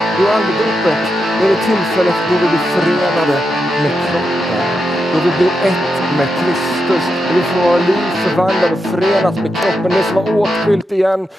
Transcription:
0.00 0.13 A2 medium
0.00 0.14 E3 medium
0.00 0.14 A3 loud
0.13 0.31 A2 loud
0.13 0.31 E3 loud
0.13 0.33 A3 loud
0.32 0.48 A2 medium
0.32 0.48 E3 loud
0.32 0.50 A3 medium
0.49 0.66 A2 medium
0.49 0.66 E3 medium
0.49 0.67 A3 medium
0.67 0.84 A2 loud
0.67 0.85 E3 loud
0.67 0.86 A3 loud
0.85 1.03 A2 medium
0.85 1.03 E3 medium
0.85 1.05 A3 loud
1.04 1.20 A2 loud
1.04 1.20 E3 loud
1.04 1.22 A3 loud
1.21 1.38 A2 medium
1.21 1.39 E3 loud
1.21 1.40 A3 loud
1.39 1.55 A2 medium
1.39 1.56 E3 loud
1.39 1.57 A3 loud
1.56 1.73 A2 loud
1.56 1.74 E3 loud
1.56 1.75 A3 loud
1.74 1.90 A2 loud
1.74 1.91 E3 medium
1.74 1.92 A3 medium
1.91 2.08 A2 medium
1.91 2.09 E3 medium
1.91 2.10 A3 loud
2.09 2.26 A2 medium
2.09 2.27 E3 loud
2.09 2.28 A3 loud
2.27 2.44 A2 medium
2.27 2.44 E3 medium
2.27 2.45 A3 medium
2.44 2.61 D3 loud
2.44 2.63 A3 loud
2.44 2.62 D4 loud
2.63 2.79 D3 medium
2.63 2.80 A3 loud
2.63 2.80 D4 loud
2.80 2.96 D3 medium
2.80 2.98 A3 loud
2.80 2.98 D4 medium
2.98 3.15 D3 medium
2.98 3.16 A3 loud
2.98 3.16 D4 medium
3.16 3.33 D3 medium
3.16 3.34 A3 medium
3.16 3.34 D4 medium
3.34 3.50 D3 loud
3.34 3.52 A3 loud
3.34 3.52 D4 loud
3.51 3.67 D3 loud
3.51 3.69 A3 loud
3.51 3.69 D4 loud
3.69 3.86 D3 medium
3.69 3.88 A3 medium
3.69 3.86 D4 medium
3.87 4.05 F2 loud
3.87 4.05 C3 loud
3.87 4.06 F3 loud
4.06 4.22 F2 loud
4.06 4.23 C3 loud
4.06 4.24 F3 loud
4.24 4.39 F2 medium
4.24 4.40 C3 medium
4.24 4.40 F3 medium
4.40 4.57 F2 loud
4.40 4.58 C3 medium
4.40 4.58 F3 loud
4.58 4.76 F2 medium
4.58 4.76 C3 medium
4.58 4.77 F3 loud
4.77 4.93 F2 medium
4.77 4.94 C3 medium
4.77 4.94 F3 medium
4.94 5.11 F2 medium
4.94 5.12 C3 loud
4.94 5.12 F3 loud
5.12 5.29 F2 medium
5.12 5.29 C3 medium
5.12 5.29 F3 medium
5.30 5.47 F2 loud
5.30 5.46 C3 loud
5.30 5.47 F3 loud
5.47 5.65 F2 medium
5.47 5.64 C3 loud
5.47 5.66 F3 medium
5.65 5.83 F2 medium
5.65 5.83 C3 loud
5.65 5.84 F3 loud
5.83 5.99 F2 medium
5.83 6.00 C3 medium
5.83 6.01 F3 medium
6.00 6.18 F2 medium
6.00 6.18 C3 medium
6.00 6.19 F3 loud
6.19 6.36 F2 medium
6.19 6.37 C3 medium
6.19 6.37 F3 loud
6.37 6.53 F2 medium
6.37 6.53 C3 medium
6.37 6.54 F3 loud
6.54 6.70 F2 medium
6.54 6.71 C3 medium
6.54 6.72 F3 medium
6.71 6.88 F2 loud
6.71 6.89 C3 loud
6.71 6.90 F3 loud
6.90 7.06 F2 medium
6.90 7.07 C3 medium
6.90 7.08 F3 loud
7.08 7.24 F2 medium
7.08 7.24 C3 medium
7.08 7.25 F3 loud
7.25 7.41 F2 medium
7.25 7.42 C3 medium
7.25 7.42 F3 medium
7.42 7.60 F2 medium
7.42 7.61 C3 loud
7.42 7.61 F3 loud
7.61 7.77 F2 medium
7.61 7.78 C3 medium
7.61 7.78 F3 medium
7.79 7.94 F2 loud
7.79 7.95 C3 medium
7.79 7.95 F3 loud
7.95 8.12 F2 medium
7.95 8.13 C3 medium
7.95 8.13 F3 medium
8.14 8.29 A2 medium
8.14 8.30 E3 loud
8.14 8.31 A3 loud
8.30 8.47 A2 medium
8.30 8.47 E3 medium
8.49 8.65 A2 medium
8.49 8.66 E3 medium
8.49 8.66 A3 medium
8.66 8.83 A2 medium
8.66 8.83 E3 medium
8.85 9.01 A2 medium
8.85 9.01 E3 medium
9.02 9.18 A2 medium
9.02 9.19 E3 loud
9.02 9.20 A3 medium
9.19 9.36 A2 medium
9.19 9.36 E3 medium
9.38 9.54 A2 medium
9.38 9.54 E3 medium
9.55 9.72 A2 medium
9.55 9.72 E3 loud
9.55 9.73 A3 loud
9.73 9.89 A2 medium
9.73 9.89 E3 medium
9.90 10.07 A2 medium
9.90 10.08 E3 medium
9.90 10.08 A3 medium
10.09 10.25 A2 medium
10.09 10.25 E3 medium
10.26 10.43 A2 medium
10.26 10.43 E3 medium
10.45 10.62 A2 medium
10.45 10.62 E3 medium
10.45 10.62 A3 medium
10.63 10.79 A2 medium
10.63 10.79 E3 medium

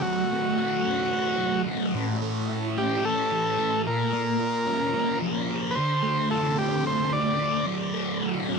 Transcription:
0.00 1.37 F#3 medium
0.00 0.30 A3 medium
0.00 1.62 F#4 medium
0.31 1.12 A3 medium
0.58 1.94 F#4 medium
0.85 2.77 C#4 medium
1.13 1.66 A3 medium
1.38 1.93 F#3 medium
1.67 1.94 A3 medium
1.94 3.30 A2 medium
2.21 3.02 A3 medium
2.49 3.85 E4 medium
2.77 3.86 C#4 medium
2.77 3.05 G4 medium
3.04 3.57 A3 medium
3.04 3.82 A4 loud
3.31 3.85 E3 medium
3.58 3.85 A3 medium
3.86 5.22 A#2 medium
3.86 5.19 A#4 medium
4.13 4.93 A#3 medium
4.40 5.76 F4 medium
4.67 5.76 C#4 medium
4.94 5.49 A#3 medium
5.21 5.76 F3 medium
5.50 5.77 A#3 medium
5.71 5.75 B4 medium
5.75 7.09 D3 medium
5.75 6.29 C5 medium
6.03 6.83 A3 medium
6.31 7.67 F4 medium
6.31 6.57 A4 medium
6.56 7.67 C4 medium
6.56 6.85 G4 medium
6.84 7.38 A3 medium
6.84 7.13 C5 medium
7.10 7.66 D3 medium
7.10 7.66 D5 medium
7.38 7.92 A3 medium
7.66 8.58 F#3 medium
7.93 8.58 A3 medium
8.22 8.58 F#4 medium
8.48 8.58 C#4 medium

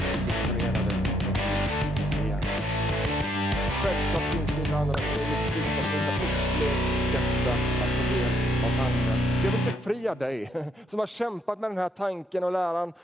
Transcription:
0.00 0.14 B0 loud
0.00 0.14 B1 medium
0.00 0.14 F#2 medium
0.00 kick loud
0.14 0.29 B0 medium
0.14 0.29 B1 medium
0.14 0.30 F#2 medium
0.14 snare loud
0.14 open hi-hat medium
0.29 0.44 A1 medium
0.29 0.44 A2 medium
0.29 0.45 E3 medium
0.29 kick loud
0.45 0.59 B0 medium
0.45 0.60 B1 medium
0.45 0.60 F#2 medium
0.45 kick medium
0.60 0.74 B0 medium
0.60 0.74 B1 medium
0.60 0.75 F#2 medium
0.60 kick medium
0.75 0.89 B0 medium
0.75 0.90 B1 medium
0.75 0.91 F#2 medium
0.75 kick medium
0.75 open hi-hat medium
0.90 1.04 B0 medium
0.90 1.05 B1 medium
0.90 1.05 F#2 medium
0.90 kick medium
1.05 1.20 B0 medium
1.05 1.20 B1 medium
1.05 1.21 F#2 medium
1.05 kick medium
1.20 1.35 B0 medium
1.20 1.35 B1 medium
1.20 1.35 F#2 medium
1.20 kick medium
1.35 1.64 G1 medium
1.35 1.65 G2 medium
1.35 1.65 D3 medium
1.35 1.66 G3 medium
1.35 kick medium
1.35 open hi-hat soft
1.66 1.81 D2 medium
1.66 1.81 D3 medium
1.66 1.82 A3 medium
1.66 kick loud
1.81 1.95 G1 medium
1.81 1.97 G2 medium
1.81 1.97 D3 medium
1.81 kick medium
1.96 2.11 G1 medium
1.96 2.12 G2 medium
1.96 2.13 D3 medium
1.96 kick medium
1.96 open hi-hat medium
2.12 2.41 G1 medium
2.12 2.37 G2 medium
2.12 2.38 D3 medium
2.12 kick medium
2.43 2.57 G1 loud
2.43 2.58 G2 medium
2.43 2.58 D3 medium
2.43 kick loud
2.58 2.87 A1 medium
2.58 2.89 A2 medium
2.58 2.89 E3 loud
2.58 2.89 A3 loud
2.58 snare loud
2.58 open hi-hat medium
2.89 3.04 A1 medium
2.89 3.04 A2 medium
2.89 3.04 E3 medium
2.89 kick medium
3.05 3.19 D2 medium
3.05 3.20 D3 medium
3.05 3.20 A3 loud
3.05 kick medium
3.20 3.50 G2 medium
3.20 3.52 G3 medium
3.20 3.52 D4 medium
3.20 3.52 G4 medium
3.20 kick medium
3.20 open hi-hat soft
3.52 3.67 G1 medium
3.52 3.68 G2 medium
3.52 3.68 D3 medium
3.52 kick medium
3.68 3.83 C2 medium
3.68 3.83 C3 medium
3.68 3.83 G3 loud
3.68 kick medium
3.84 4.14 G1 medium
3.84 4.15 G2 medium
3.84 4.15 D3 medium
3.84 4.16 G3 medium
3.84 kick medium
3.84 open hi-hat soft
4.16 4.31 D2 medium
4.16 4.31 D3 medium
4.16 4.32 A3 loud
4.16 kick medium
4.32 4.47 G1 medium
4.32 4.47 G2 medium
4.32 4.47 D3 medium
4.32 kick medium
4.48 4.64 G1 medium
4.48 4.64 G2 medium
4.48 4.65 D3 medium
4.48 kick medium
4.48 open hi-hat medium
4.65 4.95 G1 medium
4.65 4.91 G2 medium
4.65 4.91 D3 medium
4.65 kick medium
4.97 5.13 G1 medium
4.97 5.13 G2 medium
4.97 5.14 D3 medium
4.97 kick loud
5.14 5.46 A1 medium
5.14 5.47 A2 loud
5.14 5.47 E3 medium
5.14 5.48 A3 loud
5.14 snare loud
5.14 open hi-hat soft
5.48 5.64 A1 loud
5.48 5.64 A2 medium
5.48 5.65 E3 medium
5.48 kick medium
5.65 5.81 D2 medium
5.65 5.81 D3 medium
5.65 5.81 A3 medium
5.82 6.15 G2 medium
5.82 6.16 G3 medium
5.82 6.16 D4 loud
5.82 6.16 G4 loud
5.82 snare medium
6.00 high tom medium
6.15 9.47 B0 medium
6.15 9.65 B1 medium
6.15 9.67 F#2 medium
6.15 9.69 B2 medium
6.15 kick medium
6.15 crash medium

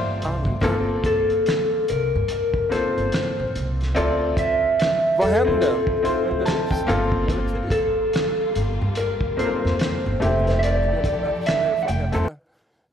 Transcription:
0.00 0.60 A#2 medium
0.00 0.60 G3 medium
0.00 0.17 A3 medium
0.00 0.17 A#3 medium
0.00 0.17 C4 medium
0.00 0.17 F4 medium
0.00 0.60 F4 medium
0.00 0.59 C5 medium
0.00 0.63 D5 medium
0.00 0.64 E5 medium
0.00 0.64 F5 medium
0.22 0.43 C2 medium
0.22 closed hi-hat medium
0.45 0.60 G2 loud
0.45 kick medium
0.61 0.97 G1 medium
0.61 1.94 A#3 medium
0.61 1.95 C4 medium
0.61 1.95 F4 medium
0.61 1.96 A4 medium
0.61 kick medium
0.61 closed hi-hat medium
1.04 1.84 A4 medium
1.04 kick medium
1.04 closed hi-hat medium
1.30 closed hi-hat soft
1.46 finger snap medium
1.46 snare medium
1.46 closed hi-hat medium
1.88 2.10 C2 medium
1.88 2.72 A#4 medium
1.88 closed hi-hat medium
2.15 2.28 G2 medium
2.28 closed hi-hat medium
2.54 kick medium
2.69 3.72 A#3 medium
2.69 3.72 C4 medium
2.69 3.72 F4 medium
2.69 3.73 A4 medium
2.69 3.50 C5 loud
2.69 closed hi-hat medium
2.73 muted upright bass stroke soft
2.73 snare soft
2.98 3.10 G1 medium
2.98 closed hi-hat soft
3.12 finger snap medium
3.12 snare loud
3.12 closed hi-hat medium
3.39 3.52 A#1 medium
3.55 3.90 C2 medium
3.55 closed hi-hat medium
3.81 snare soft
3.81 closed hi-hat soft
3.95 4.31 D2 loud
3.95 5.12 C4 medium
3.95 5.12 E4 medium
3.95 5.13 F4 medium
3.95 5.13 A4 loud
3.95 4.34 D5 loud
3.95 closed hi-hat medium
4.37 5.17 E5 loud
4.37 kick medium
4.37 closed hi-hat medium
4.80 finger snap medium
4.80 snare loud
4.80 closed hi-hat medium
5.21 5.43 F2 medium
5.21 6.84 A4 medium
5.21 closed hi-hat medium
5.45 5.61 D3 medium
5.45 5.93 C4 medium
5.45 5.93 E4 medium
5.45 5.93 F4 medium
5.45 5.94 C5 medium
5.62 closed hi-hat medium
5.87 kick medium
6.03 6.73 C4 medium
6.03 6.73 E4 medium
6.03 6.73 F4 medium
6.03 6.74 C5 medium
6.03 muted upright bass stroke soft
6.03 closed hi-hat medium
6.31 6.44 D2 medium
6.45 6.69 A5 medium
6.45 finger snap medium
6.45 snare loud
6.45 closed hi-hat medium
6.71 6.85 F2 medium
6.71 6.86 G5 medium
6.71 kick medium
6.87 7.58 G1 loud
6.87 8.22 A#3 medium
6.87 8.22 C4 medium
6.87 8.23 F4 medium
6.87 8.23 A4 loud
6.87 7.26 F5 medium
6.87 closed hi-hat medium
7.12 kick medium
7.28 10.17 G3 medium
7.28 10.17 A#3 medium
7.28 10.17 F4 medium
7.28 kick loud
7.28 closed hi-hat medium
7.70 8.50 A4 loud
7.70 kick medium
7.70 closed hi-hat medium
8.13 finger snap medium
8.13 snare loud
8.13 closed hi-hat medium
8.55 8.76 G1 medium
8.55 closed hi-hat medium
8.81 8.94 G2 medium
8.95 9.39 A#4 medium
8.95 closed hi-hat medium
9.21 kick medium
9.37 10.20 A#3 medium
9.37 10.19 C4 medium
9.37 10.21 F4 medium
9.37 9.46 A4 medium
9.37 10.61 C5 medium
9.37 muted upright bass stroke soft
9.37 closed hi-hat medium
9.45 10.25 A#4 medium
9.65 9.77 F2 medium
9.65 snare soft
9.79 finger snap medium
9.79 snare loud
9.79 closed hi-hat medium
10.06 10.19 G1 medium
10.20 10.91 F1 medium
10.20 12.27 F3 medium
10.20 11.55 A3 medium
10.20 11.56 C4 medium
10.20 12.27 E4 medium
10.20 11.56 E4 medium
10.20 12.27 G4 medium
10.20 11.56 G4 medium
10.20 12.27 A4 medium
10.20 closed hi-hat medium
10.47 snare soft
10.47 closed hi-hat soft
10.59 10.63 E5 medium
10.59 closed hi-hat medium
10.64 11.46 D5 medium
11.04 kick medium
11.04 closed hi-hat medium
11.46 11.82 E5 medium
11.46 finger snap medium
11.46 snare loud
11.46 closed hi-hat medium
11.83 11.87 F#5 medium
11.88 12.09 F1 medium
11.88 12.28 G5 medium
11.88 closed hi-hat medium
12.12 12.27 F2 medium
12.12 12.28 A3 medium
12.12 12.28 C4 medium
12.12 12.28 E4 medium
12.12 12.28 A4 medium
12.12 closed hi-hat soft

